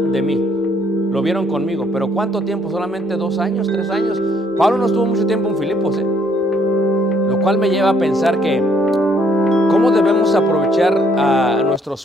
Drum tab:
HH |xxx-x-x-|xxx-x-x-|xxx-x-x-|xxx-x-x-|

HH |xxx-x-x-|